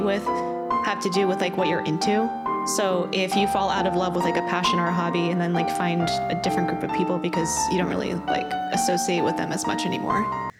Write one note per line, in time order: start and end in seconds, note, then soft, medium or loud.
0.00 0.29 D2 medium
0.00 0.24 F3 soft
0.00 0.24 B3 soft
0.00 0.24 F4 soft
0.00 0.26 D6 medium
0.00 0.29 E6 loud
0.26 0.68 F3 soft
0.26 0.68 B3 soft
0.26 0.69 F4 medium
0.26 0.72 B5 loud
0.70 1.14 D#2 medium
0.70 1.15 C6 loud
1.14 1.55 D#3 soft
1.14 1.56 G3 soft
1.14 1.56 G4 soft
1.14 1.59 G5 medium
1.59 1.99 D#3 soft
1.59 1.99 G3 soft
1.59 2.00 G4 medium
1.59 2.03 A5 medium
2.01 2.45 D#2 medium
2.01 2.46 G5 medium
2.46 2.86 D#3 soft
2.46 2.86 G3 soft
2.46 2.86 G4 soft
2.46 2.90 C6 medium
2.89 3.29 D#3 soft
2.89 3.29 G3 soft
2.89 3.30 G4 medium
3.32 3.75 D2 medium
3.32 3.75 G5 loud
3.75 4.18 F3 soft
3.75 4.18 A#3 soft
3.75 4.19 F4 medium
3.75 4.21 A5 medium
4.21 4.62 F3 soft
4.21 4.62 A#3 soft
4.21 4.62 F4 medium
4.21 4.65 A#5 loud
4.64 5.09 D#2 medium
4.64 4.87 C6 loud
4.86 5.56 A#5 loud
5.10 5.52 D#3 soft
5.10 5.52 A#3 soft
5.10 5.53 G4 soft
5.54 5.96 D#3 soft
5.54 5.97 A#3 medium
5.54 5.97 G4 medium
5.54 6.00 G5 loud
6.00 6.44 C2 medium
6.00 6.45 F5 loud
6.44 6.86 D#3 soft
6.44 6.86 D#4 soft
6.44 6.87 A4 soft
6.44 6.90 G5 medium
6.89 7.32 D#3 soft
6.89 7.32 D#4 medium
6.89 7.33 A4 medium
6.89 7.36 A5 loud
7.34 7.80 D2 medium
7.34 7.58 A#5 loud
7.57 8.28 A5 loud
7.81 8.25 F#3 soft
7.81 8.25 D4 soft
7.81 8.25 A4 soft
8.28 8.71 F#3 soft
8.28 8.71 D4 soft
8.28 8.71 A4 soft
8.28 8.50 F#5 loud
8.51 8.74 F#5 medium
8.73 9.18 D#2 medium
8.73 9.19 G5 medium
9.18 9.62 A#3 soft
9.18 9.62 D#4 soft
9.18 9.66 A5 medium
9.64 10.08 A#3 soft
9.64 10.08 D#4 soft
9.64 10.11 A#5 medium
10.10 10.50 C2 medium
10.10 10.33 C6 loud
10.32 10.50 A#5 medium